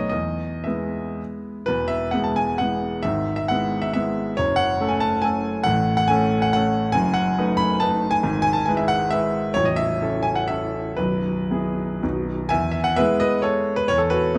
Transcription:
Already playing: B1 A3 B3 D#4 C#5 D#5
0.09 E2 D#5
0.64 G#3 B3 E4 E5
1.66 E1 E2 B4
1.88 E5
2.11 G#3 B3 E4 F#5
2.24 A5
2.36 G#5
2.58 G#3 B3 E4 F#5
3.03 G#1 G#2 E5
3.36 E5
3.48 G#3 B3 E4 F#5
3.82 E5
3.94 G#3 B3 E4 E5
4.37 F#1 F#2 C#5
4.56 F#5
4.80 A3 C#4 A4
4.89 G#5
5.00 A5
5.22 A3 C#4 A4 G#5
5.64 A1 A2 F#5
5.97 F#5
6.08 A3 C#4 A4 G#5
6.42 F#5
6.53 A3 C#4 A4 F#5
6.92 F#1 F#2 G#5
7.14 F#5
7.38 A3 D#4 B4
7.57 B5
7.80 A3 D#4 B4 A5
8.11 G#5
8.23 G#1 G#2
8.42 G#5
8.53 A5
8.66 G#3 E4 B4 G#5
8.77 E5
8.88 F#5
9.11 G#3 E4 B4 E5
9.54 A0 A1 C#5
9.65 D#5
9.76 E5
10.01 C#4 E4 A4
10.23 G#5
10.35 F#5
10.48 C#4 E4 A4 E5
10.96 B0 B1 B4
11.51 B3 E4 G#4
12.03 B0 B1 B3 D#4 F#4
12.49 E2 E5 G#5
12.72 E5
12.84 F#5
12.96 G#3 B3 E4 B4 E5
13.20 B4 D#5
13.42 A4 C#5
13.76 B4
13.88 E2 C#5
13.98 A4
14.10 F#4 B4
14.35 A3 B3

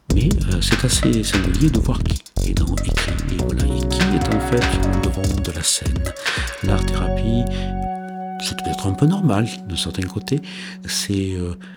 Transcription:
0.10 F#1, kick, closed hi-hat
0.21 closed hi-hat
0.31 kick, closed hi-hat
0.41 closed hi-hat
0.51 closed hi-hat
0.72 cross-stick, clap, closed hi-hat
0.82 closed hi-hat
0.93 kick, closed hi-hat
0.98 closed hi-hat
1.03 cross-stick
1.13 closed hi-hat
1.23 closed hi-hat
1.34 kick, clap, closed hi-hat
1.44 D#1, kick, closed hi-hat
1.54 closed hi-hat
1.61 closed hi-hat
1.64 closed hi-hat
1.68 closed hi-hat
1.75 D#1, kick, closed hi-hat
1.85 closed hi-hat
1.95 kick
2.00 kick
2.06 kick
2.11 kick
2.16 closed hi-hat
2.26 closed hi-hat
2.36 F#1, closed hi-hat
2.39 closed hi-hat
2.41 closed hi-hat
2.44 closed hi-hat
2.57 kick, closed hi-hat
2.67 closed hi-hat
2.77 cross-stick, closed hi-hat
2.88 D#1, closed hi-hat
2.91 closed hi-hat
2.95 clap, closed hi-hat
2.98 closed hi-hat
3.08 kick, cross-stick, closed hi-hat
3.19 closed hi-hat
3.29 closed hi-hat
3.39 B1 F#3 C#5, kick, closed hi-hat
3.49 closed hi-hat
3.60 C#3, kick, closed hi-hat
3.70 F#3
3.80 closed hi-hat
3.90 F#3, closed hi-hat
4.01 F#5, cross-stick, clap, closed hi-hat
4.11 C#3, closed hi-hat
4.21 F#3 F5, kick, closed hi-hat
4.32 cross-stick, closed hi-hat
4.42 F#3 F#5
4.52 cross-stick, closed hi-hat
4.57 closed hi-hat
4.62 C#3, kick, clap
4.73 F#1 F#3, kick
4.83 D5, closed hi-hat
4.93 F#3, closed hi-hat
5.03 kick, closed hi-hat
5.14 closed hi-hat
5.24 kick, closed hi-hat
5.27 closed hi-hat
5.29 kick, closed hi-hat
5.32 closed hi-hat
5.34 kick, closed hi-hat
5.45 closed hi-hat
5.55 closed hi-hat
5.65 closed hi-hat
5.75 closed hi-hat
5.86 kick, closed hi-hat
5.96 kick
6.06 cross-stick, closed hi-hat
6.16 closed hi-hat
6.19 closed hi-hat
6.22 closed hi-hat
6.24 clap, closed hi-hat
6.27 closed hi-hat
6.37 kick, closed hi-hat
6.47 closed hi-hat
6.58 closed hi-hat
6.61 closed hi-hat
6.64 F#1 F#3 F#5, closed hi-hat

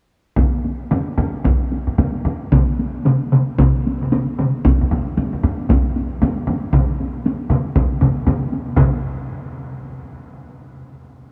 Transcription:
0.36 taiko, taiko low-mid, taiko high
0.53 taiko high
0.64 taiko high
0.91 taiko low-mid, taiko high
1.07 taiko high
1.18 taiko low-mid, taiko high
1.34 taiko high
1.45 taiko, taiko low-mid, taiko high
1.62 taiko high
1.72 taiko high
1.87 taiko low-mid, taiko high
1.98 taiko low-mid, taiko high
2.15 taiko high
2.25 taiko low-mid, taiko high
2.42 taiko high
2.52 taiko, taiko mid, taiko high
2.69 taiko high
2.79 taiko high
3.05 taiko mid, taiko high
3.22 taiko high
3.32 taiko mid, taiko high
3.49 taiko high
3.58 taiko, taiko mid, taiko high
3.76 taiko high
3.87 taiko high
4.01 taiko mid, taiko high
4.12 taiko mid, taiko high
4.28 taiko high
4.39 taiko mid, taiko high
4.55 taiko high
4.65 taiko, taiko low-mid, taiko high
4.81 taiko low-mid, taiko high
4.91 taiko low-mid, taiko high
5.17 taiko low-mid, taiko high
5.33 taiko low-mid, taiko high
5.44 taiko low-mid, taiko high
5.60 taiko high
5.70 taiko, taiko low-mid, taiko high
5.86 taiko high
5.96 taiko high
6.13 taiko high
6.22 taiko low-mid, taiko high
6.39 taiko high
6.47 taiko low-mid, taiko high
6.64 taiko high
6.73 taiko, taiko low-mid, taiko mid, taiko high
6.90 taiko high
7.00 taiko high
7.26 taiko high
7.41 taiko high
7.50 taiko low-mid, taiko mid, taiko high
7.66 taiko high
7.76 taiko, taiko low-mid, taiko mid, taiko high
7.92 taiko high
8.01 taiko low-mid, taiko mid, taiko high
8.17 taiko high
8.27 taiko low-mid, taiko mid, taiko high
8.42 taiko high
8.52 taiko high
8.67 taiko high
8.77 taiko, taiko low-mid, taiko mid, taiko high

